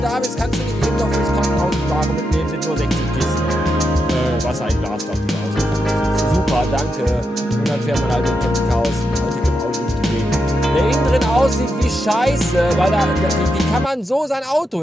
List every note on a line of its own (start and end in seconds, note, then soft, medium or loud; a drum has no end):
0.00 2.29 C#3 medium
0.00 0.78 G#3 medium
0.00 2.29 G#3 medium
0.00 4.65 A#3 medium
0.00 0.79 C#4 medium
0.00 0.79 D#4 medium
0.00 2.28 D#4 medium
0.00 0.80 F4 medium
0.00 4.65 F4 medium
0.00 0.80 A#4 medium
0.09 shaker soft
0.24 shaker medium
0.38 0.78 G#1 medium
0.38 kick medium
0.38 muted conga medium
0.38 shaker soft
0.53 snare loud
0.53 shaker soft
0.69 shaker soft
0.82 1.23 C#2 loud
0.82 1.08 G#3 medium
0.82 1.08 C#4 medium
0.82 1.08 D#4 medium
0.82 1.09 F4 medium
0.82 1.09 A#4 loud
0.82 high conga medium
0.82 low conga medium
0.82 shaker medium
0.98 muted conga medium
0.98 shaker soft
1.11 1.38 G#3 medium
1.11 1.39 C#4 medium
1.11 1.39 D#4 medium
1.11 1.39 F4 medium
1.11 1.40 A#4 loud
1.11 shaker soft
1.28 1.67 C#2 medium
1.28 shaker soft
1.41 2.27 G#3 medium
1.41 2.28 C#4 medium
1.41 2.28 D#4 medium
1.41 2.28 F4 medium
1.41 shaker medium
1.45 2.29 D#5 medium
1.57 kick loud
1.57 high conga medium
1.57 shaker soft
1.72 2.12 C#2 medium
1.72 snare medium
1.72 shaker soft
1.87 muted conga soft
1.87 shaker soft
2.03 shaker medium
2.18 shaker soft
2.30 2.44 D#2 loud
2.30 4.66 D#3 medium
2.30 3.16 G#3 medium
2.30 3.17 C#4 medium
2.30 4.66 C#4 medium
2.30 3.17 D#4 medium
2.30 3.17 F4 medium
2.30 4.66 G#4 loud
2.30 7.02 C5 medium
2.30 3.18 C5 medium
2.30 kick loud
2.30 shaker soft
2.48 shaker soft
2.62 shaker medium
2.76 3.16 A#1 medium
2.76 muted conga soft
2.76 shaker soft
2.91 snare loud
2.91 shaker soft
3.07 shaker soft
3.19 3.61 D#2 loud
3.19 3.46 G#3 medium
3.19 3.46 C#4 medium
3.19 3.46 D#4 medium
3.19 3.46 F4 medium
3.19 3.46 C5 loud
3.19 high conga loud
3.19 low conga loud
3.19 shaker medium
3.36 muted conga medium
3.36 shaker soft
3.48 3.76 G#3 loud
3.48 3.76 C#4 medium
3.48 3.76 D#4 medium
3.48 3.77 F4 medium
3.48 3.77 C5 loud
3.48 shaker soft
3.66 4.05 D#2 medium
3.66 snare soft
3.66 shaker soft
3.77 4.64 G#3 medium
3.77 4.64 C#4 medium
3.77 4.64 D#4 medium
3.77 4.65 F4 medium
3.77 4.65 D#5 medium
3.77 shaker medium
3.95 kick loud
3.95 shaker soft
4.09 4.50 D#2 medium
4.09 snare loud
4.09 shaker soft
4.25 shaker soft
4.39 kick medium
4.39 shaker medium
4.54 high conga medium
4.54 shaker soft
4.66 4.81 G#1 loud
4.66 5.53 G#3 medium
4.66 9.39 G#3 medium
4.66 5.54 C4 medium
4.66 5.54 D#4 medium
4.66 7.03 G4 medium
4.66 5.55 G4 medium
4.66 kick loud
4.66 shaker soft
4.70 5.55 A#4 medium
4.85 shaker soft
5.00 shaker medium
5.13 5.54 G#2 medium
5.13 kick medium
5.13 muted conga soft
5.13 shaker soft
5.29 snare medium
5.29 shaker soft
5.45 shaker soft
5.55 5.98 G#1 loud
5.55 5.83 G#3 medium
5.55 5.83 C4 medium
5.55 5.83 D#4 medium
5.55 5.84 G4 medium
5.55 5.84 A#4 loud
5.55 high conga loud
5.55 low conga medium
5.60 shaker medium
5.72 muted conga medium
5.72 shaker soft
5.85 6.13 G#3 medium
5.85 6.13 C4 medium
5.85 6.13 D#4 medium
5.85 6.14 G4 medium
5.85 6.14 A#4 loud
5.85 shaker soft
6.03 6.43 G#1 medium
6.03 shaker soft
6.15 7.01 G#3 medium
6.15 7.02 C4 medium
6.15 7.02 D#4 medium
6.15 7.03 G4 medium
6.15 7.03 D#5 medium
6.15 shaker medium
6.31 kick loud
6.31 high conga medium
6.31 shaker soft
6.47 6.87 G#1 medium
6.47 snare loud
6.47 shaker soft
6.63 muted conga soft
6.63 shaker soft
6.78 shaker medium
6.93 shaker soft
7.03 7.19 A#1 loud
7.03 7.90 G#3 medium
7.03 11.78 A#3 medium
7.03 7.91 C4 medium
7.03 7.91 C#4 medium
7.03 7.92 F4 medium
7.03 7.92 A#4 medium
7.03 kick loud
7.07 shaker soft
7.23 shaker soft
7.37 shaker medium
7.51 7.91 A#2 medium
7.51 muted conga soft
7.51 shaker soft
7.66 snare loud
7.66 shaker soft
7.81 shaker soft
7.93 8.36 A#1 loud
7.93 8.20 G#3 medium
7.93 8.21 C4 medium
7.93 8.21 C#4 medium
7.93 8.21 F4 medium
7.93 8.21 A#4 loud
7.93 high conga medium
7.93 low conga loud
7.93 shaker medium
8.10 muted conga medium
8.10 shaker soft
8.24 8.51 G#3 medium
8.24 8.51 C4 medium
8.24 8.51 C#4 medium
8.24 8.52 F4 medium
8.24 8.52 A#4 loud
8.24 shaker soft
8.41 8.80 A#1 medium
8.41 snare soft
8.41 shaker soft
8.55 shaker medium
8.70 kick loud
8.70 shaker soft
8.85 9.25 A#1 medium
8.85 snare loud
8.85 shaker soft
9.01 shaker soft
9.13 9.40 G#3 medium
9.13 9.40 C4 medium
9.13 9.40 C#4 medium
9.13 9.40 F4 medium
9.13 9.40 A#4 loud
9.13 kick medium
9.13 shaker medium
9.29 high conga medium
9.29 shaker soft
9.42 9.56 C#2 loud
9.42 11.79 C#3 medium
9.42 10.28 G#3 medium
9.42 11.79 G#3 medium
9.42 10.29 C#4 medium
9.42 10.29 D#4 medium
9.42 11.79 D#4 medium
9.42 13.86 F4 medium
9.42 10.30 F4 medium
9.42 10.30 A#4 medium
9.42 kick loud
9.42 shaker soft
9.60 shaker soft
9.74 shaker medium
9.88 10.29 G#1 medium
9.88 kick medium
9.88 muted conga medium
9.88 shaker soft
10.04 snare loud
10.04 shaker soft
10.19 shaker soft
10.32 10.74 C#2 loud
10.32 10.59 G#3 medium
10.32 10.59 C#4 medium
10.32 10.59 D#4 medium
10.32 10.59 F4 medium
10.32 10.60 A#4 loud
10.32 high conga loud
10.32 low conga medium
10.32 shaker medium
10.48 muted conga medium
10.48 shaker soft
10.62 10.89 G#3 medium
10.62 10.90 C#4 medium
10.62 10.90 D#4 medium
10.62 10.90 F4 medium
10.62 10.90 A#4 loud
10.62 shaker soft
10.78 11.18 C#2 medium
10.78 shaker soft
10.90 11.77 G#3 medium
10.90 11.77 C#4 medium
10.90 11.78 D#4 medium
10.90 11.78 F4 medium
10.90 shaker medium
10.94 11.79 D#5 medium
11.07 kick loud
11.07 high conga medium
11.07 shaker soft
11.21 11.62 C#2 medium
11.21 snare medium
11.21 shaker soft
11.37 muted conga soft
11.37 shaker soft
11.52 shaker medium
11.67 shaker soft
11.79 11.94 D#2 loud
11.79 13.86 D#3 medium
11.79 12.66 G#3 medium
11.79 13.86 A#3 medium
11.79 12.66 C#4 medium
11.79 13.86 C#4 medium
11.79 12.67 D#4 medium
11.79 12.67 F4 medium
11.79 13.86 G#4 medium
11.79 13.86 C5 medium
11.79 12.68 C5 medium
11.79 kick loud
11.79 shaker soft
11.97 shaker soft
12.11 shaker medium
12.26 12.66 A#1 medium
12.26 muted conga soft
12.26 shaker soft
12.41 snare loud
12.41 shaker soft
12.57 shaker soft
12.69 13.11 D#2 loud
12.69 12.96 G#3 medium
12.69 12.96 C#4 medium
12.69 12.96 D#4 medium
12.69 12.97 F4 medium
12.69 12.97 C5 loud
12.69 high conga loud
12.69 low conga medium
12.69 shaker medium
12.86 muted conga medium
12.86 shaker soft
12.98 13.25 G#3 loud
12.98 13.26 C#4 medium
12.98 13.26 D#4 medium
12.98 13.26 F4 medium
12.98 13.27 C5 loud
12.98 shaker soft
13.16 13.56 D#2 medium
13.16 snare soft
13.16 shaker soft
13.26 13.86 G#3 medium
13.26 13.86 C#4 medium
13.26 13.86 D#4 medium
13.26 13.86 F4 medium
13.26 13.86 D#5 medium
13.30 shaker medium
13.46 kick loud
13.46 shaker soft
13.60 13.86 D#2 medium
13.60 snare medium
13.60 shaker soft
13.76 shaker soft